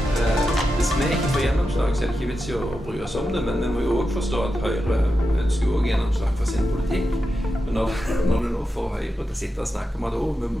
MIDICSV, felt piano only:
0, 0, Header, 1, 2, 480
1, 0, Start_track
1, 0, Tempo, 428571
1, 1616, Time_signature, 4, 2, 24, 8
1, 9397, End_track
2, 0, Start_track
2, 0, Title_t, "Felt piano"
2, 0, Program_c, 0, 0
2, 1604, Note_on_c, 0, 58, 87
2, 1611, Note_on_c, 0, 62, 81
2, 1619, Note_on_c, 0, 65, 77
2, 1627, Note_on_c, 0, 69, 93
2, 1811, Control_c, 0, 64, 127
2, 1943, Note_off_c, 0, 58, 0
2, 1946, Note_off_c, 0, 62, 0
2, 1950, Note_off_c, 0, 65, 0
2, 1954, Note_off_c, 0, 69, 0
2, 1965, Note_on_c, 0, 58, 93
2, 1973, Note_on_c, 0, 62, 84
2, 1980, Note_on_c, 0, 65, 84
2, 1988, Note_on_c, 0, 69, 95
2, 2196, Note_off_c, 0, 58, 0
2, 2200, Note_off_c, 0, 62, 0
2, 2204, Note_off_c, 0, 65, 0
2, 2208, Note_off_c, 0, 69, 0
2, 3526, Note_on_c, 0, 58, 86
2, 3534, Note_on_c, 0, 62, 79
2, 3540, Note_on_c, 0, 65, 80
2, 3547, Note_on_c, 0, 69, 94
2, 3864, Note_off_c, 0, 58, 0
2, 3868, Note_off_c, 0, 62, 0
2, 3871, Note_off_c, 0, 65, 0
2, 3875, Note_off_c, 0, 69, 0
2, 3887, Note_on_c, 0, 58, 86
2, 3894, Note_on_c, 0, 62, 80
2, 3902, Note_on_c, 0, 65, 76
2, 3910, Note_on_c, 0, 69, 99
2, 4117, Note_off_c, 0, 58, 0
2, 4121, Note_off_c, 0, 62, 0
2, 4125, Note_off_c, 0, 65, 0
2, 4129, Note_off_c, 0, 69, 0
2, 5443, Note_on_c, 0, 60, 88
2, 5450, Note_on_c, 0, 64, 82
2, 5457, Note_on_c, 0, 67, 82
2, 5465, Note_on_c, 0, 69, 100
2, 5472, Control_c, 0, 64, 0
2, 5647, Control_c, 0, 64, 127
2, 5782, Note_off_c, 0, 60, 0
2, 5786, Note_off_c, 0, 64, 0
2, 5790, Note_off_c, 0, 67, 0
2, 5793, Note_off_c, 0, 69, 0
2, 5806, Note_on_c, 0, 60, 89
2, 5814, Note_on_c, 0, 64, 84
2, 5820, Note_on_c, 0, 67, 81
2, 5828, Note_on_c, 0, 69, 98
2, 6037, Note_off_c, 0, 60, 0
2, 6041, Note_off_c, 0, 64, 0
2, 6044, Note_off_c, 0, 67, 0
2, 6048, Note_off_c, 0, 69, 0
2, 7364, Note_on_c, 0, 60, 88
2, 7372, Note_on_c, 0, 64, 78
2, 7379, Note_on_c, 0, 65, 79
2, 7387, Note_on_c, 0, 69, 94
2, 7391, Control_c, 0, 64, 0
2, 7605, Control_c, 0, 64, 127
2, 7703, Note_off_c, 0, 60, 0
2, 7707, Note_off_c, 0, 64, 0
2, 7710, Note_off_c, 0, 65, 0
2, 7714, Note_off_c, 0, 69, 0
2, 7728, Note_on_c, 0, 60, 92
2, 7735, Note_on_c, 0, 64, 79
2, 7743, Note_on_c, 0, 65, 83
2, 7750, Note_on_c, 0, 69, 94
2, 7957, Note_off_c, 0, 60, 0
2, 7961, Note_off_c, 0, 64, 0
2, 7965, Note_off_c, 0, 65, 0
2, 7969, Note_off_c, 0, 69, 0
2, 9045, Note_on_c, 0, 60, 77
2, 9053, Note_on_c, 0, 64, 70
2, 9060, Note_on_c, 0, 65, 71
2, 9068, Note_on_c, 0, 72, 84
2, 9262, Note_off_c, 0, 60, 0
2, 9266, Note_off_c, 0, 64, 0
2, 9270, Note_off_c, 0, 65, 0
2, 9274, Note_off_c, 0, 72, 0
2, 9285, Note_on_c, 0, 58, 91
2, 9292, Note_on_c, 0, 62, 83
2, 9300, Note_on_c, 0, 65, 80
2, 9307, Note_on_c, 0, 69, 95
2, 9313, Control_c, 0, 64, 0
2, 9397, Note_off_c, 0, 58, 0
2, 9397, Note_off_c, 0, 62, 0
2, 9397, Note_off_c, 0, 65, 0
2, 9397, Note_off_c, 0, 69, 0
2, 9397, End_track
0, 0, End_of_file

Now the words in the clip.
eh, hvis vi ikke får gjennomslag, så er det ikke vits i å, å bry oss om det. Men vi må jo òg forstå at Høyre ønsker jo også gjennomslag for sin politikk. Men når, når du nå får Høyre til å sitte og snakke om at å, vi må